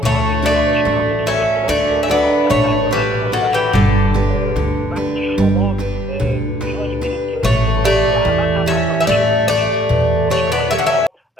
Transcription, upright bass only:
\new Staff \with { instrumentName = "Upright bass" } { \clef bass \time 9/8 \key d \major \tempo 4. = 49 d,4 a,,4 d,4 a,,4. | g,,4 d,4 g,,4 d,4. | a,,4 e,4 a,,4 e,4. | }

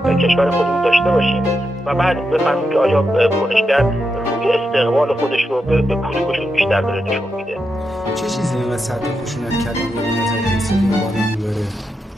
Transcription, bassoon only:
\new Staff \with { instrumentName = "Bassoon" } { \clef bass \time 4/4 \key f \dorian \tempo 4 = 127 c'8 f'2. r8 | \key c \dorian f8 g8 f8 ees8 g8 a8 g8 a8 | g8 bes2. r8 | ees8 g8 f8 ees8 g8 bes8 a8 g8 |
fis2.~ fis8 r8 | r1 | }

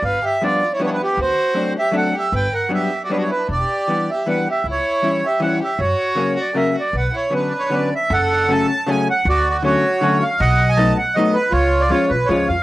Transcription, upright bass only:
\new Staff \with { instrumentName = "Upright bass" } { \clef bass \time 3/4 \key b \minor \tempo 4 = 157 g,,8 r2 r8 | d,8 r2 r8 | g,,8 r2 r8 | e,,8 r2 r8 |
cis,8 r2 r8 | fis,8 r2 r8 | b,,8 r2 r8 | \key fis \minor fis,,2 r4 |
d,2 r4 | b,,2 r4 | cis,4. b,,8 cis,8 eis,8 | }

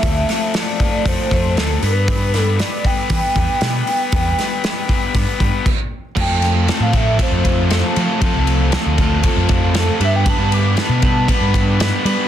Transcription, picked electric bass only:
\new Staff \with { instrumentName = "Picked electric bass" } { \clef bass \time 4/4 \key f \lydian \tempo 4 = 117 d,8 r4. f,16 r16 f,8 d,8 g,8~ | g,4. r8 e16 r16 e,16 r16 b,8 r8 | e,8 r4. g,16 r16 g,16 r4 r16 | f,16 f,4 a,4 f,4~ f,16 f16 r16 |
f16 c,4 d,4 f,16 f,4 g,8~ | g,16 g,4 b,4 g,4~ g,16 g16 r16 | }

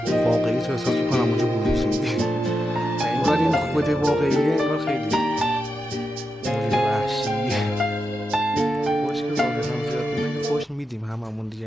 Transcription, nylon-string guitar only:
\new Staff \with { instrumentName = "Nylon-string guitar" } { \time 4/4 \key bes \major \tempo 4 = 113 << { <bes ees' g'>4 r8 <bes ees' g'>8 <bes ees' g'>8 r8 <bes ees' g'>4 | <f a d'>8 <f a d'>4. <f a d'>2 | <bes d' g'>4. <bes d' g'>4. <bes d' g'>4 | <c' f' aes'>8 <c' f' aes'>4. <c' f' aes'>2 |
<bes f' a'>4 r8 <bes f' a'>4. <bes f' a'>8 r8 | } \\ { f2 c2 | bes,2 f,2 | ees2 bes,2 | des2 aes,2 |
d2 d2 | } >> }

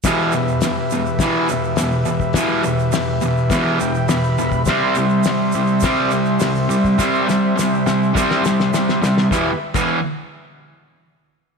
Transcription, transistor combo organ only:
\new Staff \with { instrumentName = "Transistor combo organ" } { \time 4/4 \key e \minor \tempo 4 = 104 << { r1 | r2 r8 g''8 b''4 | r1 | r1 |
r1 | } \\ { <g' b' e''>1~ | <g' b' e''>1 | <g' c'' e''>1~ | <g' c'' e''>1 |
<g' b' e''>8 r2. r8 | } >> }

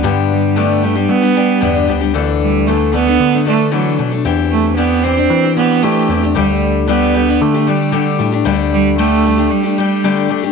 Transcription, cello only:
\new Staff \with { instrumentName = "Cello" } { \time 4/4 \key d \mixolydian \tempo 4 = 114 r8 g8 a8. g16 b4. r8 | r8 g8 a8 b4 a8 fis8. r16 | r8 a8 b8 c'4 b8 a8. r16 | g4 b4 a8 g4 r8 |
r8 g8 a4 g4. r8 | }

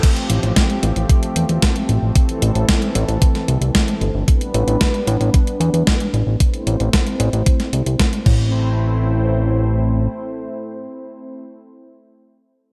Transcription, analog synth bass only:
\new Staff \with { instrumentName = "Analog synth bass" } { \clef bass \time 4/4 \key a \minor \tempo 4 = 113 r8 a,,16 a,,16 r8 a,,16 a,,16 r8 e,16 e,16 r8 a,,16 a,,16 | r8 a,,16 a,,16 r8 a,,16 a,,16 r8 c,16 c,16 r8 g,,16 g,,16 | r8 a,,16 a,,16 r8 a,,16 a,,16 r8 e,16 e,16 r8 a,,16 a,,16 | r8 a,,16 a,,16 r8 a,,16 a,,16 r8 c,16 c,16 r8 a,,8~ |
a,,2. r4 | r1 | }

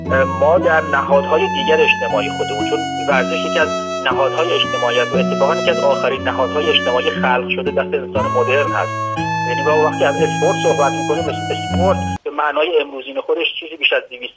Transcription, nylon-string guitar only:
\new Staff \with { instrumentName = "Nylon-string guitar" } { \time 4/4 \key fis \minor \tempo 4 = 59 << { a'8 e'4 a4 e'4 a'8 | fis'16 a'16 d'4 a4 d'4 a'8 | a'8 e'4 cis'4 e'4. | } \\ { <fis, e>4 fis4 cis4 fis4 | b,4 fis4 fis,4 fis4 | a,4 e4 e4 gis,8 fis,8 | } >> }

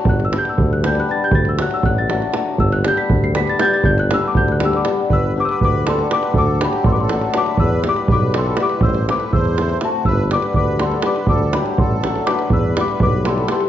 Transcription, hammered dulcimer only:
\new Staff \with { instrumentName = "Hammered dulcimer" } { \time 5/8 \key g \major \tempo 4 = 121 r8 <g b d' g'>8 r8 <g b d' g'>8 <g b d' g'>8 | r8 <fis a d' fis'>8 r8 <fis a d' fis'>8 <fis a d' fis'>8 | r8 <g b d' g'>8 r8 <g b d' g'>8 <g b d' g'>8 | r8 <g b d' g'>8 r8 <g b d' g'>8 <g b d' g'>8 |
r8 <g b d' g'>8 r8 <g b d' g'>8 <g b d' g'>8 | r8 <fis a d' fis'>8 r8 <fis a d' fis'>8 <fis a d' fis'>8 | r8 <g b e' g'>8 r8 <g b e' g'>8 <g b e' g'>8 | r8 <a c' e' a'>8 r8 <a c' e' a'>8 <a c' e' a'>8 |
r8 <g b d' g'>8 r8 <g b d' g'>8 <g b d' g'>8 | r8 <fis a d' fis'>8 r8 <fis a d' fis'>8 <fis a d' fis'>8 | r8 <g b e' g'>8 r8 <g b e' g'>8 <g b e' g'>8 | }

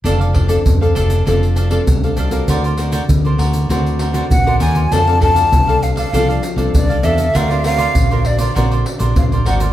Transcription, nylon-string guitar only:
\new Staff \with { instrumentName = "Nylon-string guitar" } { \time 4/4 \key f \major \tempo 4 = 99 << { <c' d' a'>8. <c' d' a'>8 <c' d' a'>8. <c' d' a'>8. <c' d' a'>8 <c' d' a'>8 <c' ges' bes'>16~ | <c' ges' bes'>8 <c' fis' ais'>8. <c' fis' ais'>8. <c' fis' ais'>8. <c' fis' ais'>8 <c' fis' ais'>8. | <c' d' a'>16 <c' d' a'>16 <c' d' a'>8 r16 <c' d' a'>8. <c' d' a'>8 r16 <c' d' a'>8. <c' d' a'>16 r16 | <c' fis' ais'>16 <c' fis' ais'>16 <c' fis' ais'>8 r16 <c' fis' ais'>8. <c' fis' ais'>8 r16 <c' fis' ais'>8. <c' fis' ais'>16 r16 | } \\ { f4 c4 f4 c4 | d4 d4 d4 d4 | f4 r4 f4 c4 | d4 d4 d4 d4 | } >> }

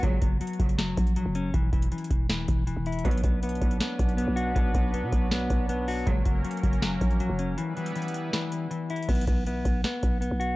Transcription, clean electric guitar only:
\new Staff \with { instrumentName = "Clean electric guitar" } { \time 4/4 \key b \minor \tempo 4 = 159 fis8 fis8 fis4 fis4 fis8 cis'8 | e8 e8 e4 e4 e8 e'8 | b8 b8 b4 b4 b8 fis'8 | b8 b8 b4 b4 b8 fis'8 |
fis8 fis8 fis4 fis4 fis8 cis'8 | e8 e8 e4 e4 e8 e'8 | b8 b8 b4 b4 b8 fis'8 | }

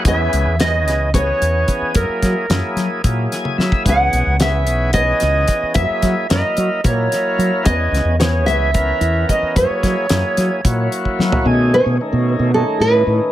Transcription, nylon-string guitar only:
\new Staff \with { instrumentName = "Nylon-string guitar" } { \time 7/8 \key fis \mixolydian \tempo 4 = 110 e''4 dis''4 cis''4. | ais'2 r4. | fis''4 e''4 dis''4. | e''4 dis''4 cis''4. |
dis''4 cis''8 e''4. dis''8 | cis''2~ cis''8 r4 | \key b \mixolydian r8 cis''4. a'8 b'4 | }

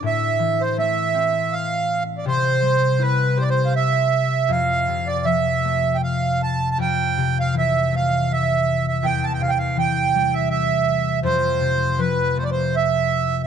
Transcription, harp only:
\new Staff \with { instrumentName = "Harp" } { \clef bass \time 3/4 \key f \lydian \tempo 4 = 81 a,8 e8 a8 c'4. | c8 g8 e'8 g'4. | f,8 c8 f8 a4. | f,8 c8 e8 a4. |
e,8 c8 e8 g4. | f,8 c8 f8 a4. | }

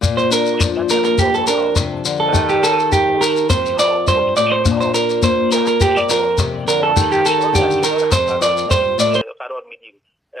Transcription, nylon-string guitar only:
\new Staff \with { instrumentName = "Nylon-string guitar" } { \time 4/4 \key bes \major \tempo 4 = 104 << { bes8 d'4 bes8 g'8 d'4. | g'8 bes'4 g'8 c'8 f'4. | d'8 f'4. bes'8 f'4. | g'8 bes'4. c'8 f'4. | } \\ { bes,4 f4. f,8 c8 d8 | ees4 ees'4 f,4 g,8 a,8 | bes,4 bes4. f,8 c8 d8 | ees4 d8 ees8 f,4 g,8 a,8 | } >> }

